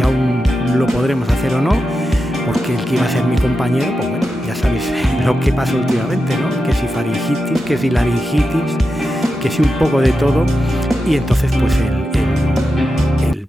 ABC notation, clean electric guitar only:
X:1
M:4/4
L:1/16
Q:1/4=72
K:Bb
V:1 name="Clean electric guitar"
[F,B,DG]2 [F,B,DG]4 [F,B,DG]2 [E,F,B,DG]3 [E,F,B,DG]3 [C,F,B,EG]2 | [F,B,EG]2 [F,B,EG]4 [F,B,EG]2 [C,F,B,EG]3 [C,F,B,EG]3 [E,F,B,DG]2 | [F,B,DG]2 [F,B,DG]4 [F,B,DG]2 [E,F,B,DG]3 [E,F,B,DG]3 [E,F,B,DG]2 | [B,,D,F,CDG]3 [F,CDG]4 [F,CDG]3 [B,,D,F,CDG]3 [B,,D,F,CDG]3 |]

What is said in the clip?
aún lo podremos hacer o no, porque el que iba a ser mi compañero, pues bueno, ya sabéis lo que pasa últimamente, ¿no? Que si faringitis, que si laringitis, que si un poco de todo. Y entonces, pues el, el, el